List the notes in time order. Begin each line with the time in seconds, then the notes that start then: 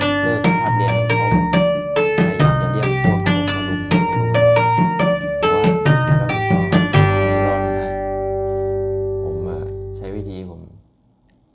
Already playing: G1
0.01 D4, high conga
0.23 high conga
0.44 A#4, high conga
0.66 A#1, high conga
0.88 D5, high conga
1.09 A#4, high conga
1.31 D2, high conga
1.53 D5, high conga
1.75 high conga
1.96 A4, high conga
2.18 high conga
2.39 C2 D#4, high conga, low conga
2.61 high conga
2.83 G4, high conga
3.04 G1, high conga
3.26 D4, high conga
3.48 D4
3.70 high conga
3.91 A#4, high conga
4.12 A#1, high conga
4.34 D5, high conga
4.56 A#4, high conga
4.77 D2, high conga
4.99 D5, high conga
5.21 high conga
5.42 A4, high conga
5.64 high conga
5.85 C2 D#4, high conga, low conga
6.08 high conga, low conga
6.29 A1 G4, high conga
6.50 G1, high conga
6.72 D4, high conga
6.93 G1 G3 D4 G4, low conga